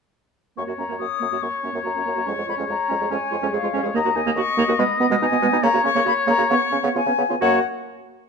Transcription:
0.57 F#2 A#3 C#5 C#6
0.67 F#2 A#3 F#4
0.78 F#2 A#3 C#4 A#5
0.89 F#2 A#3
0.99 F#2 A#3 F#4 D#6
1.20 F#2 A#3
1.31 F#2 A#3 F#4
1.42 F#2 A#3 C#6
1.63 F#2 A#3 C#4
1.72 F#2 A#3
1.83 F#2 A#3 F#4 A#5
1.95 F#2 A#3 C#4
2.04 F#2 A#3
2.15 F#2 A#3 F#4
2.26 F2 G#3 C#4 C#6
2.35 F2 G#3 G#4
2.47 F2 G#3 F4 B5
2.57 F2 G#3 C#4
2.67 F2 G#3 G#4 A#5
2.88 F2 G#3 C#4
3.01 F2 G#3 G#4
3.11 F2 G#3 C#4 G#5
3.31 F2 G#3 F4
3.42 F2 G#3 C#4
3.52 F2 G#3 G#4 F5
3.62 F2 G#3 F4
3.73 F2 G#3 C#4
3.83 F2 G#3 G#4
3.94 D#2 A#3 D#5 A#5
4.05 D#2 A#3 F#4
4.16 D#2 A#3 D#4 G#5
4.26 D#2 A#3
4.36 D#2 A#3 F#4 C#6
4.57 D#2 A#3
4.68 D#2 A#3 F#4
4.79 B2 G#3 B3 B5
5.00 B2 B3 B5
5.10 B2 G#3 B3
5.21 B2 B3 D#4 G#5
5.31 B2 B3
5.42 B2 G#3 B3
5.53 B2 B3 D#4
5.63 C#3 A#3 C#5 A#5
5.74 C#3 A#3 F#4
5.84 C#3 A#3 C#4 C#6
5.95 C#3 A#3
6.06 C#3 A#3 F#4 B5
6.27 C#3 A#3 A#5
6.38 C#3 A#3 F#4
6.50 C#3 B3 C#6
6.72 C#3 B3 C#4
6.83 C#3 B3
6.95 C#3 B3 F4 G#5
7.06 C#3 B3 C#4
7.18 C#3 B3
7.30 C#3 B3 F4
7.41 F#2 A#3 F#4 C#5 F#5

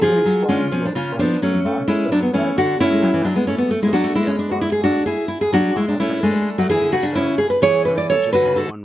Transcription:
0.01 F3 F4 G#4
0.25 F#3
0.48 G#3 C#4 F4
0.72 F3 C#4
0.85 D4
0.95 C#3 C#4 F4
1.19 F3 B3 D4
1.42 F#3 A3 C#4
1.66 A3
1.87 G#3 C#4 E4
2.12 F#3 D4
2.23 B3
2.34 E3 A3 C#4
2.58 D3 D4 F#4
2.80 A3 C#4 E4
2.92 G#3
3.02 F#3
3.14 E3
3.25 F#3 D4
3.36 G#3 B3
3.47 A3 C#4
3.58 B3
3.71 A3
3.82 G#3 E4
3.93 F#3 D4 F#4
4.04 A3
4.15 G#3 E4
4.27 C#4
4.39 D4
4.51 F#4
4.61 E4
4.72 G#4
4.84 D4 F#4
5.06 E4 G#4
5.28 E4
5.41 G#4
5.53 F#3 D4 F#4
5.76 G#3 E4
5.88 D4
6.00 A3 C#4 E4
6.23 G#3 A3 D4
6.58 F#3 F#4
6.69 E3 E4 G#4
6.81 D3
6.92 C#3 F#4
7.03 D4
7.15 C#4 E4
7.38 G#4
7.50 B4
7.62 E3 G#4 C#5
7.85 B4
7.98 D5
8.10 A4 C#5
8.33 D3 F#4 B4
8.45 C#3
8.56 D3 F#4 A4

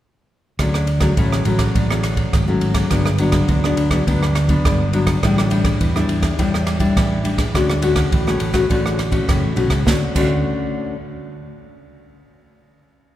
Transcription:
0.59 D2 D3 F#3 A3 C#4, kick, cross-stick, ride
0.74 cross-stick
0.87 ride
1.00 F#3 A3 C#4, kick, cross-stick, ride
1.17 A1 A2 F#3 A3 C#4, kick, ride
1.32 cross-stick
1.45 A1 F#3 A3 C#4, ride
1.59 kick, cross-stick, ride
1.75 A1 D3, kick, ride
1.90 F#3 A3 C#4, cross-stick
2.03 cross-stick, ride
2.17 kick, ride
2.33 G#1, kick, cross-stick, ride
2.48 F#3 A3 C#4
2.61 ride
2.75 kick, cross-stick, ride
2.91 G1 G2 F#3 B3 D4, kick, cross-stick, ride
3.06 cross-stick
3.18 F#3 B3 D4, ride
3.32 kick, cross-stick, ride
3.48 D2 D3, kick, ride
3.64 F#3 B3 D4, cross-stick
3.77 D2, ride
3.91 F#3 B3 D4, kick, cross-stick, ride
4.07 D2 G2 F#3 B3 D4, kick, ride
4.23 cross-stick
4.35 cross-stick, ride
4.49 F#3 B3 D4, kick, ride
4.65 G1 D3, kick, cross-stick, ride
4.93 F#3 B3 D4, ride
5.07 kick, cross-stick, ride
5.23 A1 A2 G3 D4 E4, kick, cross-stick, ride
5.38 cross-stick
5.50 G3 D4 E4, ride
5.64 kick, cross-stick, ride
5.80 E2 E3, kick, ride
5.96 G3 D4 E4, cross-stick
6.08 E2, ride
6.22 kick, cross-stick, ride
6.39 E2 A2 G3 D4 E4, kick, ride
6.54 cross-stick
6.67 cross-stick, ride
6.80 G3 D4 E4, kick, ride
6.96 A1 E3, kick, cross-stick, ride
7.25 G3 D4 E4, ride
7.38 kick, cross-stick, ride
7.55 D2 D3 A3 C#4 F#4, kick, cross-stick, ride
7.70 cross-stick
7.82 A3 C#4 F#4, ride
7.96 kick, cross-stick, ride
8.12 A1 A2, kick, ride
8.27 A3 C#4 F#4, cross-stick
8.40 A1, ride
8.53 A3 C#4 F#4, kick, cross-stick, ride
8.70 A1 D3 A3 C#4 F#4, kick, ride
8.86 cross-stick
8.99 cross-stick, ride
9.11 A3 C#4 F#4, kick, ride
9.28 F#1 A2, kick, cross-stick, ride
9.44 A1
9.56 B1 A3 C#4 F#4, ride
9.68 C#2, kick, cross-stick, ride
9.86 D2 D3 A3 C#4 F#4, kick, snare
10.15 D2 D3 A3 C#4 F#4, kick, crash

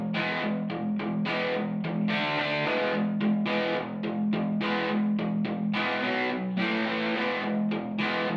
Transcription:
Already playing: E3 G#3
0.14 E3 G#3 B3
0.41 E3 G#3
0.70 E3 G#3
0.99 E3 G#3
1.25 E3 G#3 B3
1.54 E3 G#3
1.84 E3 G#3
2.08 D3 A3 D4
2.37 D3 A3 D4
2.66 E3 G#3 B3
2.93 E3 G#3
3.21 E3 G#3
3.46 E3 G#3 B3
3.75 E3 G#3
4.03 E3 G#3
4.33 E3 G#3
4.61 E3 G#3 B3
4.90 E3 G#3
5.19 E3 G#3
5.45 E3 G#3
5.74 E3 G#3 B3
6.01 B2 F#3 B3
6.30 B2 F#3
6.57 A2 E3 A3
6.86 A2 E3 A3
7.16 E3 G#3 B3
7.42 E3 G#3
7.71 E3 G#3
7.99 E3 G#3 B3
8.28 E3 G#3

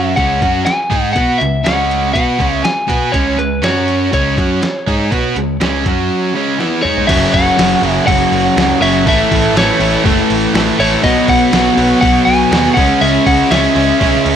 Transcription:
Already playing: F#2 F#3 C#4 F#4 F#5
0.16 C#2 C#3 G#3 C#4 F#5, kick, closed hi-hat
0.41 F#2 F#3 C#4 F#4, kick, closed hi-hat
0.66 G#5, muted distorted electric guitar stroke, muted overdriven electric guitar stroke, muted picked electric bass stroke, snare, closed hi-hat
0.90 G#2 G#3 D#4 G#4, kick, closed hi-hat
1.13 B2 B3 F#4 B4 F#5, kick, closed hi-hat
1.38 C#2 C#3 G#3 E5, closed hi-hat
1.64 C#2 C#3 G#3 C#4 F#5, snare, closed hi-hat
1.91 closed hi-hat
2.13 B2 B3 F#4 B4 F#5, kick, closed hi-hat
2.38 C#2 C#3 G#3 C#4, kick, closed hi-hat
2.63 G#5, muted distorted electric guitar stroke, muted overdriven electric guitar stroke, muted picked electric bass stroke, snare, closed hi-hat
2.87 B2 B3 F#4 B4, kick, closed hi-hat
3.12 C#2 C#3 G#3 C#4 C#5, kick, closed hi-hat
3.37 C#2 C#3 G#3 B4, closed hi-hat
3.62 F#2 F#3 C#4 F#4 C#5, snare, closed hi-hat
3.88 closed hi-hat
4.12 C#2 C#3 G#3 C#4 C#5, kick, closed hi-hat
4.36 F#2 F#3 C#4 F#4, kick, closed hi-hat
4.62 muted overdriven electric guitar stroke, muted picked electric bass stroke, muted distorted electric guitar stroke, snare, closed hi-hat
4.87 G#2 G#3 D#4 G#4, kick, closed hi-hat
5.12 B2 B3 F#4 B4, kick, closed hi-hat
5.35 C#2 C#3 G#3, closed hi-hat
5.61 C#2 C#3 G#3 C#4, snare, closed hi-hat
5.85 F#2 F#3 C#4 F#4, kick, closed hi-hat
6.34 C#3 G#3 C#4
6.59 E3 B3 E4, snare
6.83 G#3 D#4 G#4 C#5, mid tom
6.97 floor tom
7.07 F#1 F#2 C#3 F#3 C#4 G#4 E5, kick, open hi-hat, crash
7.33 F#1 F#5, kick, open hi-hat
7.56 F#1 F#2 C#3 F#3, snare, open hi-hat
7.80 F#1 F#2 C#3 F#3, open hi-hat
7.90 E5
8.06 F#1 F#2 C#3 F#3 F#5, kick, open hi-hat
8.32 F#1, open hi-hat
8.56 C#2 F#2 C#3 F#3, snare, open hi-hat
8.81 F#1 F#2 C#3 F#3 E5, open hi-hat
9.06 A1 A2 E3 A3 E4 B4 E5, kick, open hi-hat
9.31 A1, kick, open hi-hat
9.54 A1 A2 E3 A3, snare, open hi-hat
9.58 C#5
9.80 A1 A2 E3 A3, open hi-hat
10.04 F#1 A2 E3 A3, kick, open hi-hat
10.30 A1, open hi-hat
10.54 A1 A2 E3 A3, snare, open hi-hat
10.78 A1 A2 E3 A3 C#5, open hi-hat
11.03 B1 B2 F#3 B3 F#4 C#5 D#5, kick, open hi-hat
11.28 B1 F#5, kick, open hi-hat
11.52 B1 B2 F#3 B3, snare, open hi-hat
11.76 B1 B2 F#3 B3, open hi-hat
12.01 B1 B2 F#3 B3 F#5, kick, open hi-hat
12.25 B1 G#5, open hi-hat
12.52 D#2 B2 F#3 B3, snare, open hi-hat
12.74 C#2 C#3 G#3 C#4 F#5, kick, open hi-hat
12.78 E5
13.01 C#2 C#3 G#3 C#4 E5, open hi-hat
13.26 C#2 F#5, kick, open hi-hat
13.51 C#2 C#3 G#3 C#4 E5, snare, open hi-hat
13.75 C#2 C#3 G#3 C#4, open hi-hat
14.00 B1 C#3 G#3 C#4, kick, open hi-hat
14.25 C#2, open hi-hat

